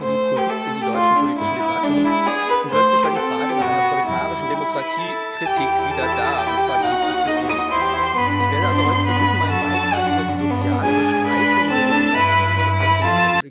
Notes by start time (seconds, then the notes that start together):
0.02 A2 A3 C5
0.38 G4
0.49 A4 E5
0.82 G4
0.94 A2 F4 D5
1.16 D4
1.38 G#2 B3 E4
1.60 E4
1.83 G#3 D4 D5
2.05 E4
2.26 B3 G#4 D5
2.50 B4
2.71 A2 A3 C5
3.05 G4
3.15 C4 A4 F#5
3.49 G4
3.60 B2 B3 F#4 A5
4.07 E2 G3 E4
4.54 G5
4.77 B4 B5
5.00 A4 A5
5.46 E2 G4 G5
5.57 E4
5.68 G4
5.79 E4
5.90 G4 A4 A5
6.02 E4
6.13 G4
6.26 E4
6.36 G4 G5
6.47 E4
6.57 G4
6.68 E4
6.81 D#2 D#4 F#4 F#5
6.92 F#4
7.02 D#4
7.14 F#4
7.26 D#4 D#5
7.36 F#4
7.49 D#4 D#5 D#6
7.58 F#4
7.70 E2 E4 C5 C6
7.82 G4
7.94 E4
8.03 G4
8.15 G2 B3 B4 B5
8.27 D4
8.40 B3
8.51 D4
8.61 B3 C5 C6
8.72 D4
8.84 B3
8.95 D4
9.05 B3 B4 B5
9.17 D4
9.28 B3
9.40 D4
9.49 F#2 F#4 A4 A5
9.62 D4
9.74 F#4
9.83 D4
9.94 F#4 F#5
10.06 D4
10.18 F#4
10.29 D4
10.38 G2 D4
10.50 B3
10.61 D4
10.72 B3
10.81 G#2 D4 G#4 G#5
11.26 D4 B4 B5
11.70 A2 C4 A4 A5
11.92 D4
12.13 G2 E4 B4 B5
12.57 E4 B4 B5
12.80 B4 B5
13.02 F2 F4 A4 A5